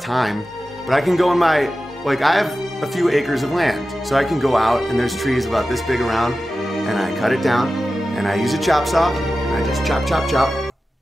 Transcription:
<<
  \new Staff \with { instrumentName = "Violin section" } { \time 3/4 \key aes \major \tempo 4 = 84 bes''4. aes''4 bes''16 aes''16 | g''4 f''4 ees''8 aes''8 | g''4. f''4. | ees''4 c''4 bes'8 g''8 |
bes''4. c'''8 des'''4 | }
  \new Staff \with { instrumentName = "Viola section" } { \time 3/4 \key aes \major bes'4. aes'4 bes'16 aes'16 | g'4 f'4 ees'8 aes'8 | g'4. f'4. | ees'4 c'4 bes8 g'8 |
bes'4. c''8 des''4 | }
  \new Staff \with { instrumentName = "Cello section" } { \time 3/4 \key aes \major r4 f'2 | ees'8 g'8 aes'2 | g'4 g'8 bes'4. | g'8 f'8 ees'2 |
f'8 g'8 f'8 ees'8 f'8 g'8 | }
  \new Staff \with { instrumentName = "Violin section" } { \time 3/4 \key aes \major << { aes'2. | ees'2.~ | ees'2. | ees'2.~ |
ees'2. | } \\ { c'2. | aes2. | bes2.~ | bes2. |
g2. | } >> }
  \new Staff \with { instrumentName = "Double bass section" } { \clef bass \time 3/4 \key aes \major aes,,2. | c,2. | ees,2. | g,2. |
des,2. | }
>>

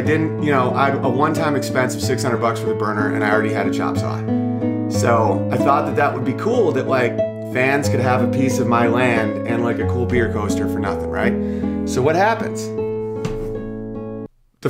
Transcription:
\new Staff \with { instrumentName = "Nylon-string guitar" } { \time 6/8 \key a \major \tempo 4. = 61 << { r2 d''4 | r2 cis''4 | r4 dis'8 r4 e'8 | r2 e''4 |
r2 cis''4 | r4 cis'8 r4 d'8 | r2 cis''4 | } \\ { a,8 fis8 fis'8 d'4 d'8 | a,8 a8 a'8 cis'4 cis'8 | a,8 b8 b8 gis,8 d'8 d'8 | a,8 cis'8 cis''8 e'4 e'8 |
gis,8 b8 b'8 cis'4 cis'8 | fis,8 a8 a8 e,8 gis8 gis8 | a,8 a8 a'8 cis'4 cis'8 | } >> }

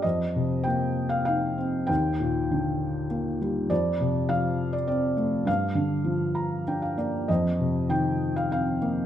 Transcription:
<<
  \new Staff \with { instrumentName = "Felt piano" } { \time 3/4 \key f \mixolydian \tempo 4 = 99 << { r2. | r2. | r2. | r4. bes''8 g''16 f''16 d''8 |
r2. | } \\ { ees''4 g''8. f''16 f''4 | g''2 r4 | d''4 f''8. d''16 d''4 | f''2 r4 |
ees''4 g''8. f''16 f''4 | } >> }
  \new Staff \with { instrumentName = "Felt piano" } { \clef bass \time 3/4 \key f \mixolydian f,8 c8 bes4 ees'8 c'8 | ees,8 bes,8 d4 bes8 g8 | f,8 c8 f4 c'8 a8 | g,8 d8 f4 d'8 bes8 |
f,8 c8 ees4 c'8 bes8 | }
>>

